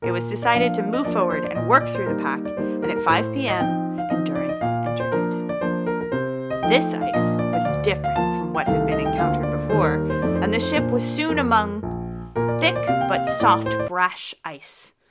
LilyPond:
<<
  \new Staff \with { instrumentName = "Grand piano" } { \time 3/4 \key bes \major \tempo 4 = 118 bes'8. d''16 f''8. ees''16 d''8 c''16 d''16 | ees''8 d''16 c''16 bes'8. d''16 c''8 bes'16 bes'16 | c''8. ees''16 g''8. f''16 ees''8 d''16 ees''16 | f''8 d''16 c''16 bes'8. d''16 c''8 bes'16 bes'16 |
c''8. ees''16 g''8. f''16 ees''8 d''16 f''16 | d''8. f''16 a''8. g''16 f''8 ees''16 g''16 | f''8 d''8 c''16 bes'8 c''16 d''16 c''8 c''16 | c''4 bes'4. r8 |
bes'16 d''16 c''16 d''16 f''16 g''16 f''16 ees''16 d''8 c''16 d''16 | }
  \new Staff \with { instrumentName = "Grand piano" } { \time 3/4 \key bes \major << { r2. | r2. | r2. | r2. |
r2. | r2. | r2. | r2. |
bes2. | } \\ { bes,4 <f bes d'>4 <f bes d'>4 | bes,4 <g bes ees'>4 <g bes ees'>4 | a,4 <f c' ees'>4 <f c' ees'>4 | bes,4 <f bes d'>4 <f bes d'>4 |
c4 <f a ees'>4 <bes, f bes d'>4 | d,4 <f bes f'>4 <c, ees a a'>4 | <d, d bes f'>4 <ees, g bes ees'>4 <f, f a ees'>4 | <bes, bes d'>4 f,4 bes,,4 |
bes,4 c4 a,4 | } >> }
>>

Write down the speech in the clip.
It was decided to move forward and work through the pack, and at 5 p.m., Endurance entered it. This ice was different from what had been encountered before, and the ship was soon among thick but soft brash ice